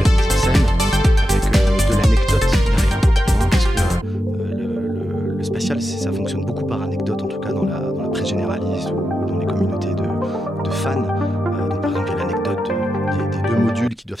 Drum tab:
HH |xxoxxxoxxxoxxxox|xxoxxxoxxxoxxxox|--xxxxxxxxxxxxxx|xxxxxxxxxxxxxxxx|
SH |x-xxx-xxx-xxx-xx|x-xxx-xxx-xxx-xx|--x-x-xx--xxx-xx|x-xxx-xxx-xxx-xx|
SD |----o-------o---|----o-o-----o---|----------------|----------------|
BD |o---o---o---o---|o---o-o-o-o-o---|----------------|----------------|

HH |xxxxxxxxxxxxxxxx|xxxxxxxxxxxxxxxx|xxxxxxxxxxxxxxxx|
SH |x-xxx-xxx-xxx-xx|x-xxx-xxx-xxx-xx|x-xxx-xxx-xxx-xx|
SD |----------------|----------------|----------------|
BD |----------------|----------------|----------------|